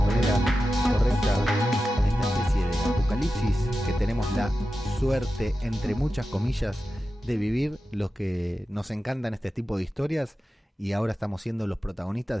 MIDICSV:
0, 0, Header, 1, 7, 480
1, 0, Start_track
1, 0, Key_signature, 5, "minor"
1, 0, Tempo, 500000
1, 1897, Time_signature, 4, 2, 24, 8
1, 11389, End_track
2, 0, Start_track
2, 0, Title_t, "String section"
2, 0, Program_c, 0, 48
2, 0, Note_on_c, 0, 66, 77
2, 0, Note_on_c, 0, 71, 88
2, 0, Note_on_c, 0, 80, 87
2, 9578, Note_off_c, 0, 71, 0
2, 9578, Note_off_c, 0, 80, 0
2, 9579, Note_off_c, 0, 66, 0
2, 11389, End_track
3, 0, Start_track
3, 0, Title_t, "Synth stab"
3, 0, Program_c, 1, 62
3, 216, Note_on_c, 1, 66, 76
3, 217, Note_on_c, 1, 59, 83
3, 217, Note_on_c, 1, 68, 77
3, 217, Note_on_c, 1, 75, 90
3, 285, Note_off_c, 1, 59, 0
3, 285, Note_off_c, 1, 66, 0
3, 285, Note_off_c, 1, 68, 0
3, 285, Note_off_c, 1, 75, 0
3, 1177, Note_on_c, 1, 59, 97
3, 1177, Note_on_c, 1, 66, 88
3, 1177, Note_on_c, 1, 68, 91
3, 1177, Note_on_c, 1, 75, 104
3, 1245, Note_off_c, 1, 59, 0
3, 1245, Note_off_c, 1, 66, 0
3, 1245, Note_off_c, 1, 68, 0
3, 1245, Note_off_c, 1, 75, 0
3, 2138, Note_on_c, 1, 59, 78
3, 2138, Note_on_c, 1, 66, 73
3, 2138, Note_on_c, 1, 68, 72
3, 2138, Note_on_c, 1, 75, 85
3, 2205, Note_off_c, 1, 68, 0
3, 2206, Note_off_c, 1, 59, 0
3, 2206, Note_off_c, 1, 66, 0
3, 2206, Note_off_c, 1, 75, 0
3, 4058, Note_on_c, 1, 59, 79
3, 4058, Note_on_c, 1, 68, 69
3, 4059, Note_on_c, 1, 66, 71
3, 4059, Note_on_c, 1, 75, 90
3, 4126, Note_off_c, 1, 59, 0
3, 4126, Note_off_c, 1, 66, 0
3, 4126, Note_off_c, 1, 68, 0
3, 4126, Note_off_c, 1, 75, 0
3, 11389, End_track
4, 0, Start_track
4, 0, Title_t, "Ambient pad"
4, 0, Program_c, 2, 92
4, 0, Note_on_c, 2, 47, 82
4, 0, Note_on_c, 2, 56, 77
4, 0, Note_on_c, 2, 59, 87
4, 1858, Note_off_c, 2, 47, 0
4, 1859, Note_off_c, 2, 56, 0
4, 1884, Note_off_c, 2, 59, 0
4, 1901, Note_on_c, 2, 56, 76
4, 1901, Note_on_c, 2, 66, 91
4, 1902, Note_on_c, 2, 47, 82
4, 5701, Note_off_c, 2, 66, 0
4, 5739, Note_on_c, 2, 68, 87
4, 9540, Note_off_c, 2, 68, 0
4, 9541, Note_off_c, 2, 47, 0
4, 9541, Note_off_c, 2, 56, 0
4, 11389, End_track
5, 0, Start_track
5, 0, Title_t, "Acid bass"
5, 0, Program_c, 3, 38
5, 0, Note_on_c, 3, 44, 86
5, 97, Note_on_c, 3, 47, 75
5, 112, Note_off_c, 3, 44, 0
5, 216, Note_on_c, 3, 42, 78
5, 230, Note_off_c, 3, 47, 0
5, 456, Note_on_c, 3, 59, 79
5, 471, Note_off_c, 3, 42, 0
5, 523, Note_off_c, 3, 59, 0
5, 817, Note_on_c, 3, 59, 110
5, 883, Note_off_c, 3, 59, 0
5, 936, Note_on_c, 3, 44, 90
5, 977, Note_off_c, 3, 44, 0
5, 1058, Note_on_c, 3, 56, 81
5, 1097, Note_off_c, 3, 56, 0
5, 1297, Note_on_c, 3, 44, 80
5, 1396, Note_off_c, 3, 44, 0
5, 1417, Note_on_c, 3, 44, 83
5, 1538, Note_on_c, 3, 47, 75
5, 1552, Note_off_c, 3, 44, 0
5, 1657, Note_on_c, 3, 42, 77
5, 1672, Note_off_c, 3, 47, 0
5, 1724, Note_off_c, 3, 42, 0
5, 1897, Note_on_c, 3, 44, 85
5, 2018, Note_on_c, 3, 47, 78
5, 2032, Note_off_c, 3, 44, 0
5, 2136, Note_on_c, 3, 42, 80
5, 2150, Note_off_c, 3, 47, 0
5, 2377, Note_on_c, 3, 59, 81
5, 2391, Note_off_c, 3, 42, 0
5, 2443, Note_off_c, 3, 59, 0
5, 2737, Note_on_c, 3, 59, 99
5, 2803, Note_off_c, 3, 59, 0
5, 2858, Note_on_c, 3, 44, 84
5, 2897, Note_off_c, 3, 44, 0
5, 2977, Note_on_c, 3, 56, 82
5, 3017, Note_off_c, 3, 56, 0
5, 3217, Note_on_c, 3, 44, 73
5, 3316, Note_off_c, 3, 44, 0
5, 3337, Note_on_c, 3, 44, 80
5, 3457, Note_on_c, 3, 47, 74
5, 3471, Note_off_c, 3, 44, 0
5, 3576, Note_on_c, 3, 42, 79
5, 3590, Note_off_c, 3, 47, 0
5, 3816, Note_on_c, 3, 59, 84
5, 3830, Note_off_c, 3, 42, 0
5, 3883, Note_off_c, 3, 59, 0
5, 4177, Note_on_c, 3, 59, 99
5, 4243, Note_off_c, 3, 59, 0
5, 4297, Note_on_c, 3, 44, 81
5, 4337, Note_off_c, 3, 44, 0
5, 4417, Note_on_c, 3, 56, 75
5, 4457, Note_off_c, 3, 56, 0
5, 4658, Note_on_c, 3, 44, 76
5, 4757, Note_off_c, 3, 44, 0
5, 4777, Note_on_c, 3, 44, 83
5, 4898, Note_on_c, 3, 47, 75
5, 4912, Note_off_c, 3, 44, 0
5, 5017, Note_on_c, 3, 42, 75
5, 5032, Note_off_c, 3, 47, 0
5, 5257, Note_on_c, 3, 59, 79
5, 5272, Note_off_c, 3, 42, 0
5, 5324, Note_off_c, 3, 59, 0
5, 5617, Note_on_c, 3, 59, 100
5, 5683, Note_off_c, 3, 59, 0
5, 5737, Note_on_c, 3, 44, 78
5, 5777, Note_off_c, 3, 44, 0
5, 5856, Note_on_c, 3, 56, 74
5, 5897, Note_off_c, 3, 56, 0
5, 6096, Note_on_c, 3, 44, 74
5, 6196, Note_off_c, 3, 44, 0
5, 6216, Note_on_c, 3, 44, 81
5, 6337, Note_on_c, 3, 47, 73
5, 6352, Note_off_c, 3, 44, 0
5, 6457, Note_on_c, 3, 42, 71
5, 6471, Note_off_c, 3, 47, 0
5, 6696, Note_on_c, 3, 59, 82
5, 6711, Note_off_c, 3, 42, 0
5, 6763, Note_off_c, 3, 59, 0
5, 7056, Note_on_c, 3, 59, 98
5, 7123, Note_off_c, 3, 59, 0
5, 7176, Note_on_c, 3, 44, 83
5, 7216, Note_off_c, 3, 44, 0
5, 7297, Note_on_c, 3, 56, 75
5, 7337, Note_off_c, 3, 56, 0
5, 7536, Note_on_c, 3, 44, 72
5, 7635, Note_off_c, 3, 44, 0
5, 7656, Note_on_c, 3, 44, 83
5, 7777, Note_on_c, 3, 47, 73
5, 7792, Note_off_c, 3, 44, 0
5, 7897, Note_on_c, 3, 42, 70
5, 7911, Note_off_c, 3, 47, 0
5, 8136, Note_on_c, 3, 59, 79
5, 8151, Note_off_c, 3, 42, 0
5, 8203, Note_off_c, 3, 59, 0
5, 8498, Note_on_c, 3, 59, 97
5, 8563, Note_off_c, 3, 59, 0
5, 8617, Note_on_c, 3, 44, 82
5, 8657, Note_off_c, 3, 44, 0
5, 8738, Note_on_c, 3, 56, 76
5, 8777, Note_off_c, 3, 56, 0
5, 8978, Note_on_c, 3, 44, 70
5, 9077, Note_off_c, 3, 44, 0
5, 9098, Note_on_c, 3, 44, 81
5, 9219, Note_on_c, 3, 47, 74
5, 9233, Note_off_c, 3, 44, 0
5, 9338, Note_on_c, 3, 42, 74
5, 9353, Note_off_c, 3, 47, 0
5, 9404, Note_off_c, 3, 42, 0
5, 11389, End_track
6, 0, Start_track
6, 0, Title_t, "Sub bass"
6, 0, Program_c, 4, 38
6, 0, Note_on_c, 4, 32, 109
6, 408, Note_off_c, 4, 32, 0
6, 696, Note_on_c, 4, 32, 99
6, 786, Note_off_c, 4, 32, 0
6, 816, Note_on_c, 4, 32, 106
6, 906, Note_off_c, 4, 32, 0
6, 1055, Note_on_c, 4, 44, 85
6, 1145, Note_off_c, 4, 44, 0
6, 1177, Note_on_c, 4, 32, 96
6, 1267, Note_off_c, 4, 32, 0
6, 1296, Note_on_c, 4, 27, 109
6, 1417, Note_off_c, 4, 27, 0
6, 2618, Note_on_c, 4, 32, 99
6, 2707, Note_off_c, 4, 32, 0
6, 2739, Note_on_c, 4, 32, 108
6, 2827, Note_off_c, 4, 32, 0
6, 2859, Note_on_c, 4, 32, 96
6, 2947, Note_off_c, 4, 32, 0
6, 3219, Note_on_c, 4, 27, 84
6, 3649, Note_off_c, 4, 27, 0
6, 3699, Note_on_c, 4, 32, 104
6, 4249, Note_off_c, 4, 32, 0
6, 4538, Note_on_c, 4, 32, 98
6, 4627, Note_off_c, 4, 32, 0
6, 4659, Note_on_c, 4, 32, 105
6, 4747, Note_off_c, 4, 32, 0
6, 4900, Note_on_c, 4, 44, 82
6, 4988, Note_off_c, 4, 44, 0
6, 5018, Note_on_c, 4, 32, 102
6, 5107, Note_off_c, 4, 32, 0
6, 5140, Note_on_c, 4, 27, 107
6, 5450, Note_off_c, 4, 27, 0
6, 5500, Note_on_c, 4, 32, 95
6, 5588, Note_off_c, 4, 32, 0
6, 6458, Note_on_c, 4, 32, 100
6, 6547, Note_off_c, 4, 32, 0
6, 6578, Note_on_c, 4, 32, 97
6, 6667, Note_off_c, 4, 32, 0
6, 6697, Note_on_c, 4, 32, 95
6, 6787, Note_off_c, 4, 32, 0
6, 7059, Note_on_c, 4, 27, 82
6, 7489, Note_off_c, 4, 27, 0
6, 7538, Note_on_c, 4, 32, 103
6, 8088, Note_off_c, 4, 32, 0
6, 8378, Note_on_c, 4, 32, 95
6, 8467, Note_off_c, 4, 32, 0
6, 8498, Note_on_c, 4, 32, 97
6, 8587, Note_off_c, 4, 32, 0
6, 8738, Note_on_c, 4, 44, 79
6, 8827, Note_off_c, 4, 44, 0
6, 8857, Note_on_c, 4, 32, 95
6, 8947, Note_off_c, 4, 32, 0
6, 8979, Note_on_c, 4, 27, 105
6, 9289, Note_off_c, 4, 27, 0
6, 9338, Note_on_c, 4, 35, 73
6, 9427, Note_off_c, 4, 35, 0
6, 9458, Note_on_c, 4, 32, 103
6, 9547, Note_off_c, 4, 32, 0
6, 11389, End_track
7, 0, Start_track
7, 0, Title_t, "Drums"
7, 94, Note_on_c, 9, 39, 39
7, 96, Note_on_c, 9, 54, 33
7, 98, Note_on_c, 9, 42, 61
7, 190, Note_off_c, 9, 39, 0
7, 192, Note_off_c, 9, 54, 0
7, 194, Note_off_c, 9, 42, 0
7, 218, Note_on_c, 9, 38, 62
7, 218, Note_on_c, 9, 46, 105
7, 221, Note_on_c, 9, 54, 91
7, 314, Note_off_c, 9, 38, 0
7, 314, Note_off_c, 9, 46, 0
7, 317, Note_off_c, 9, 54, 0
7, 334, Note_on_c, 9, 54, 41
7, 338, Note_on_c, 9, 42, 73
7, 338, Note_on_c, 9, 45, 85
7, 430, Note_off_c, 9, 54, 0
7, 434, Note_off_c, 9, 42, 0
7, 434, Note_off_c, 9, 45, 0
7, 453, Note_on_c, 9, 39, 118
7, 456, Note_on_c, 9, 36, 121
7, 457, Note_on_c, 9, 26, 63
7, 457, Note_on_c, 9, 63, 54
7, 460, Note_on_c, 9, 54, 50
7, 549, Note_off_c, 9, 39, 0
7, 552, Note_off_c, 9, 36, 0
7, 553, Note_off_c, 9, 26, 0
7, 553, Note_off_c, 9, 63, 0
7, 556, Note_off_c, 9, 54, 0
7, 578, Note_on_c, 9, 42, 38
7, 578, Note_on_c, 9, 45, 93
7, 580, Note_on_c, 9, 54, 36
7, 674, Note_off_c, 9, 42, 0
7, 674, Note_off_c, 9, 45, 0
7, 676, Note_off_c, 9, 54, 0
7, 698, Note_on_c, 9, 46, 100
7, 700, Note_on_c, 9, 54, 100
7, 794, Note_off_c, 9, 46, 0
7, 796, Note_off_c, 9, 54, 0
7, 818, Note_on_c, 9, 54, 41
7, 819, Note_on_c, 9, 42, 74
7, 914, Note_off_c, 9, 54, 0
7, 915, Note_off_c, 9, 42, 0
7, 937, Note_on_c, 9, 36, 117
7, 941, Note_on_c, 9, 54, 55
7, 1033, Note_off_c, 9, 36, 0
7, 1037, Note_off_c, 9, 54, 0
7, 1059, Note_on_c, 9, 46, 62
7, 1059, Note_on_c, 9, 63, 37
7, 1155, Note_off_c, 9, 46, 0
7, 1155, Note_off_c, 9, 63, 0
7, 1177, Note_on_c, 9, 36, 59
7, 1177, Note_on_c, 9, 54, 89
7, 1178, Note_on_c, 9, 38, 62
7, 1178, Note_on_c, 9, 46, 98
7, 1273, Note_off_c, 9, 36, 0
7, 1273, Note_off_c, 9, 54, 0
7, 1274, Note_off_c, 9, 38, 0
7, 1274, Note_off_c, 9, 46, 0
7, 1291, Note_on_c, 9, 54, 38
7, 1299, Note_on_c, 9, 42, 67
7, 1387, Note_off_c, 9, 54, 0
7, 1395, Note_off_c, 9, 42, 0
7, 1414, Note_on_c, 9, 39, 125
7, 1422, Note_on_c, 9, 54, 47
7, 1510, Note_off_c, 9, 39, 0
7, 1518, Note_off_c, 9, 54, 0
7, 1531, Note_on_c, 9, 54, 38
7, 1539, Note_on_c, 9, 42, 58
7, 1627, Note_off_c, 9, 54, 0
7, 1635, Note_off_c, 9, 42, 0
7, 1651, Note_on_c, 9, 54, 89
7, 1659, Note_on_c, 9, 26, 85
7, 1659, Note_on_c, 9, 38, 65
7, 1659, Note_on_c, 9, 45, 94
7, 1659, Note_on_c, 9, 46, 106
7, 1659, Note_on_c, 9, 63, 59
7, 1747, Note_off_c, 9, 54, 0
7, 1755, Note_off_c, 9, 26, 0
7, 1755, Note_off_c, 9, 38, 0
7, 1755, Note_off_c, 9, 45, 0
7, 1755, Note_off_c, 9, 46, 0
7, 1755, Note_off_c, 9, 63, 0
7, 1777, Note_on_c, 9, 54, 40
7, 1779, Note_on_c, 9, 26, 62
7, 1779, Note_on_c, 9, 42, 68
7, 1873, Note_off_c, 9, 54, 0
7, 1875, Note_off_c, 9, 26, 0
7, 1875, Note_off_c, 9, 42, 0
7, 1896, Note_on_c, 9, 54, 49
7, 1898, Note_on_c, 9, 36, 119
7, 1992, Note_off_c, 9, 54, 0
7, 1994, Note_off_c, 9, 36, 0
7, 2019, Note_on_c, 9, 42, 54
7, 2115, Note_off_c, 9, 42, 0
7, 2135, Note_on_c, 9, 54, 81
7, 2139, Note_on_c, 9, 46, 109
7, 2231, Note_off_c, 9, 54, 0
7, 2235, Note_off_c, 9, 46, 0
7, 2258, Note_on_c, 9, 54, 37
7, 2260, Note_on_c, 9, 42, 68
7, 2354, Note_off_c, 9, 54, 0
7, 2356, Note_off_c, 9, 42, 0
7, 2378, Note_on_c, 9, 36, 121
7, 2378, Note_on_c, 9, 54, 51
7, 2474, Note_off_c, 9, 36, 0
7, 2474, Note_off_c, 9, 54, 0
7, 2500, Note_on_c, 9, 42, 38
7, 2596, Note_off_c, 9, 42, 0
7, 2614, Note_on_c, 9, 54, 86
7, 2618, Note_on_c, 9, 46, 102
7, 2710, Note_off_c, 9, 54, 0
7, 2714, Note_off_c, 9, 46, 0
7, 2737, Note_on_c, 9, 54, 41
7, 2739, Note_on_c, 9, 42, 67
7, 2833, Note_off_c, 9, 54, 0
7, 2835, Note_off_c, 9, 42, 0
7, 2858, Note_on_c, 9, 36, 115
7, 2858, Note_on_c, 9, 45, 96
7, 2858, Note_on_c, 9, 54, 52
7, 2954, Note_off_c, 9, 36, 0
7, 2954, Note_off_c, 9, 45, 0
7, 2954, Note_off_c, 9, 54, 0
7, 2979, Note_on_c, 9, 42, 35
7, 3075, Note_off_c, 9, 42, 0
7, 3089, Note_on_c, 9, 54, 92
7, 3098, Note_on_c, 9, 36, 60
7, 3098, Note_on_c, 9, 46, 95
7, 3185, Note_off_c, 9, 54, 0
7, 3194, Note_off_c, 9, 36, 0
7, 3194, Note_off_c, 9, 46, 0
7, 3218, Note_on_c, 9, 42, 67
7, 3218, Note_on_c, 9, 54, 40
7, 3314, Note_off_c, 9, 42, 0
7, 3314, Note_off_c, 9, 54, 0
7, 3331, Note_on_c, 9, 54, 51
7, 3338, Note_on_c, 9, 36, 113
7, 3427, Note_off_c, 9, 54, 0
7, 3434, Note_off_c, 9, 36, 0
7, 3457, Note_on_c, 9, 42, 54
7, 3457, Note_on_c, 9, 45, 92
7, 3553, Note_off_c, 9, 42, 0
7, 3553, Note_off_c, 9, 45, 0
7, 3575, Note_on_c, 9, 54, 85
7, 3577, Note_on_c, 9, 46, 108
7, 3671, Note_off_c, 9, 54, 0
7, 3673, Note_off_c, 9, 46, 0
7, 3698, Note_on_c, 9, 42, 64
7, 3698, Note_on_c, 9, 54, 41
7, 3794, Note_off_c, 9, 42, 0
7, 3794, Note_off_c, 9, 54, 0
7, 3818, Note_on_c, 9, 36, 122
7, 3825, Note_on_c, 9, 54, 55
7, 3914, Note_off_c, 9, 36, 0
7, 3921, Note_off_c, 9, 54, 0
7, 3938, Note_on_c, 9, 42, 54
7, 4034, Note_off_c, 9, 42, 0
7, 4050, Note_on_c, 9, 54, 84
7, 4058, Note_on_c, 9, 46, 110
7, 4146, Note_off_c, 9, 54, 0
7, 4154, Note_off_c, 9, 46, 0
7, 4174, Note_on_c, 9, 54, 42
7, 4177, Note_on_c, 9, 42, 67
7, 4177, Note_on_c, 9, 45, 91
7, 4270, Note_off_c, 9, 54, 0
7, 4273, Note_off_c, 9, 42, 0
7, 4273, Note_off_c, 9, 45, 0
7, 4297, Note_on_c, 9, 54, 51
7, 4298, Note_on_c, 9, 36, 121
7, 4393, Note_off_c, 9, 54, 0
7, 4394, Note_off_c, 9, 36, 0
7, 4418, Note_on_c, 9, 42, 37
7, 4418, Note_on_c, 9, 45, 91
7, 4514, Note_off_c, 9, 42, 0
7, 4514, Note_off_c, 9, 45, 0
7, 4537, Note_on_c, 9, 46, 108
7, 4541, Note_on_c, 9, 54, 93
7, 4633, Note_off_c, 9, 46, 0
7, 4637, Note_off_c, 9, 54, 0
7, 4655, Note_on_c, 9, 54, 38
7, 4658, Note_on_c, 9, 42, 66
7, 4751, Note_off_c, 9, 54, 0
7, 4754, Note_off_c, 9, 42, 0
7, 4778, Note_on_c, 9, 36, 116
7, 4787, Note_on_c, 9, 54, 49
7, 4874, Note_off_c, 9, 36, 0
7, 4883, Note_off_c, 9, 54, 0
7, 4897, Note_on_c, 9, 46, 60
7, 4993, Note_off_c, 9, 46, 0
7, 5017, Note_on_c, 9, 46, 101
7, 5018, Note_on_c, 9, 36, 60
7, 5021, Note_on_c, 9, 54, 90
7, 5113, Note_off_c, 9, 46, 0
7, 5114, Note_off_c, 9, 36, 0
7, 5117, Note_off_c, 9, 54, 0
7, 5137, Note_on_c, 9, 54, 39
7, 5138, Note_on_c, 9, 42, 66
7, 5233, Note_off_c, 9, 54, 0
7, 5234, Note_off_c, 9, 42, 0
7, 5251, Note_on_c, 9, 54, 58
7, 5258, Note_on_c, 9, 36, 114
7, 5347, Note_off_c, 9, 54, 0
7, 5354, Note_off_c, 9, 36, 0
7, 5378, Note_on_c, 9, 42, 52
7, 5474, Note_off_c, 9, 42, 0
7, 5497, Note_on_c, 9, 45, 91
7, 5497, Note_on_c, 9, 46, 109
7, 5498, Note_on_c, 9, 54, 92
7, 5593, Note_off_c, 9, 45, 0
7, 5593, Note_off_c, 9, 46, 0
7, 5594, Note_off_c, 9, 54, 0
7, 5618, Note_on_c, 9, 42, 59
7, 5625, Note_on_c, 9, 54, 36
7, 5714, Note_off_c, 9, 42, 0
7, 5721, Note_off_c, 9, 54, 0
7, 5737, Note_on_c, 9, 54, 57
7, 5738, Note_on_c, 9, 36, 121
7, 5833, Note_off_c, 9, 54, 0
7, 5834, Note_off_c, 9, 36, 0
7, 5857, Note_on_c, 9, 42, 50
7, 5953, Note_off_c, 9, 42, 0
7, 5971, Note_on_c, 9, 54, 100
7, 5976, Note_on_c, 9, 46, 104
7, 6067, Note_off_c, 9, 54, 0
7, 6072, Note_off_c, 9, 46, 0
7, 6097, Note_on_c, 9, 42, 64
7, 6103, Note_on_c, 9, 54, 42
7, 6193, Note_off_c, 9, 42, 0
7, 6199, Note_off_c, 9, 54, 0
7, 6213, Note_on_c, 9, 54, 49
7, 6217, Note_on_c, 9, 36, 122
7, 6309, Note_off_c, 9, 54, 0
7, 6313, Note_off_c, 9, 36, 0
7, 6338, Note_on_c, 9, 42, 34
7, 6434, Note_off_c, 9, 42, 0
7, 6457, Note_on_c, 9, 46, 99
7, 6458, Note_on_c, 9, 54, 88
7, 6553, Note_off_c, 9, 46, 0
7, 6554, Note_off_c, 9, 54, 0
7, 6578, Note_on_c, 9, 42, 63
7, 6585, Note_on_c, 9, 54, 42
7, 6674, Note_off_c, 9, 42, 0
7, 6681, Note_off_c, 9, 54, 0
7, 6697, Note_on_c, 9, 36, 119
7, 6697, Note_on_c, 9, 45, 95
7, 6700, Note_on_c, 9, 54, 53
7, 6793, Note_off_c, 9, 36, 0
7, 6793, Note_off_c, 9, 45, 0
7, 6796, Note_off_c, 9, 54, 0
7, 6817, Note_on_c, 9, 42, 34
7, 6913, Note_off_c, 9, 42, 0
7, 6935, Note_on_c, 9, 54, 87
7, 6937, Note_on_c, 9, 36, 59
7, 6937, Note_on_c, 9, 46, 102
7, 7031, Note_off_c, 9, 54, 0
7, 7033, Note_off_c, 9, 36, 0
7, 7033, Note_off_c, 9, 46, 0
7, 7057, Note_on_c, 9, 42, 59
7, 7061, Note_on_c, 9, 54, 41
7, 7153, Note_off_c, 9, 42, 0
7, 7157, Note_off_c, 9, 54, 0
7, 7177, Note_on_c, 9, 36, 116
7, 7183, Note_on_c, 9, 54, 55
7, 7273, Note_off_c, 9, 36, 0
7, 7279, Note_off_c, 9, 54, 0
7, 7297, Note_on_c, 9, 42, 49
7, 7297, Note_on_c, 9, 45, 92
7, 7393, Note_off_c, 9, 42, 0
7, 7393, Note_off_c, 9, 45, 0
7, 7416, Note_on_c, 9, 54, 89
7, 7417, Note_on_c, 9, 46, 105
7, 7512, Note_off_c, 9, 54, 0
7, 7513, Note_off_c, 9, 46, 0
7, 7529, Note_on_c, 9, 54, 42
7, 7537, Note_on_c, 9, 42, 59
7, 7625, Note_off_c, 9, 54, 0
7, 7633, Note_off_c, 9, 42, 0
7, 7649, Note_on_c, 9, 54, 47
7, 7657, Note_on_c, 9, 36, 120
7, 7745, Note_off_c, 9, 54, 0
7, 7753, Note_off_c, 9, 36, 0
7, 7777, Note_on_c, 9, 42, 47
7, 7873, Note_off_c, 9, 42, 0
7, 7896, Note_on_c, 9, 46, 108
7, 7899, Note_on_c, 9, 54, 94
7, 7992, Note_off_c, 9, 46, 0
7, 7995, Note_off_c, 9, 54, 0
7, 8017, Note_on_c, 9, 42, 61
7, 8017, Note_on_c, 9, 45, 79
7, 8019, Note_on_c, 9, 54, 36
7, 8113, Note_off_c, 9, 42, 0
7, 8113, Note_off_c, 9, 45, 0
7, 8115, Note_off_c, 9, 54, 0
7, 8132, Note_on_c, 9, 54, 47
7, 8137, Note_on_c, 9, 36, 119
7, 8228, Note_off_c, 9, 54, 0
7, 8233, Note_off_c, 9, 36, 0
7, 8258, Note_on_c, 9, 42, 32
7, 8258, Note_on_c, 9, 45, 91
7, 8354, Note_off_c, 9, 42, 0
7, 8354, Note_off_c, 9, 45, 0
7, 8377, Note_on_c, 9, 46, 99
7, 8380, Note_on_c, 9, 54, 85
7, 8473, Note_off_c, 9, 46, 0
7, 8476, Note_off_c, 9, 54, 0
7, 8495, Note_on_c, 9, 54, 38
7, 8498, Note_on_c, 9, 42, 60
7, 8591, Note_off_c, 9, 54, 0
7, 8594, Note_off_c, 9, 42, 0
7, 8614, Note_on_c, 9, 54, 46
7, 8617, Note_on_c, 9, 36, 111
7, 8710, Note_off_c, 9, 54, 0
7, 8713, Note_off_c, 9, 36, 0
7, 8738, Note_on_c, 9, 46, 60
7, 8834, Note_off_c, 9, 46, 0
7, 8854, Note_on_c, 9, 54, 89
7, 8857, Note_on_c, 9, 36, 57
7, 8857, Note_on_c, 9, 46, 91
7, 8950, Note_off_c, 9, 54, 0
7, 8953, Note_off_c, 9, 36, 0
7, 8953, Note_off_c, 9, 46, 0
7, 8978, Note_on_c, 9, 42, 60
7, 8980, Note_on_c, 9, 54, 35
7, 9074, Note_off_c, 9, 42, 0
7, 9076, Note_off_c, 9, 54, 0
7, 9097, Note_on_c, 9, 36, 110
7, 9097, Note_on_c, 9, 54, 55
7, 9193, Note_off_c, 9, 36, 0
7, 9193, Note_off_c, 9, 54, 0
7, 9219, Note_on_c, 9, 42, 45
7, 9315, Note_off_c, 9, 42, 0
7, 9330, Note_on_c, 9, 54, 81
7, 9339, Note_on_c, 9, 45, 89
7, 9339, Note_on_c, 9, 46, 102
7, 9426, Note_off_c, 9, 54, 0
7, 9435, Note_off_c, 9, 45, 0
7, 9435, Note_off_c, 9, 46, 0
7, 9458, Note_on_c, 9, 54, 39
7, 9554, Note_off_c, 9, 54, 0
7, 11389, End_track
0, 0, End_of_file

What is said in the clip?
manera correcta en esta especie de apocalipsis que tenemos la suerte, entre muchas comillas, de vivir los que nos encantan este tipo de historias y ahora estamos siendo los protagonistas